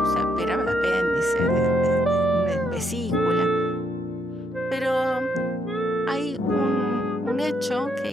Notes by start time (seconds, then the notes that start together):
Already playing: C2 C3 A#3 D4 D#4 G4
0.39 A4
0.66 A#4
1.39 F2 C3
1.44 A3 D#4
1.49 F#4 C5
2.06 D5
3.09 A#2 F3 C4 D4 A4
3.14 A4
4.54 C5
4.81 C5
5.34 F3 A#3 C4 F4
5.65 A4
6.39 G#2 F#3
6.44 B3 D4 G#4
6.50 G#4
7.27 A#4 B4
7.86 C#5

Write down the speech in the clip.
o sea, operaba de apéndice, de vesícula. Pero hay un, un hecho que